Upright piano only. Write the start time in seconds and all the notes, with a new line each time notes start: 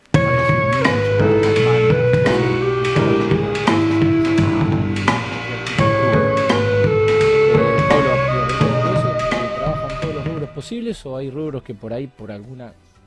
1.19 G#3 D#4 E4 B4
2.24 G#3 D#4 E4 B4
2.95 G#3 D4 E4 A#4
6.12 A3 C#4 G#4 B4
7.54 A3 C#4 G#4 B4
8.59 A3 D4 G#4 C#5
8.67 D#4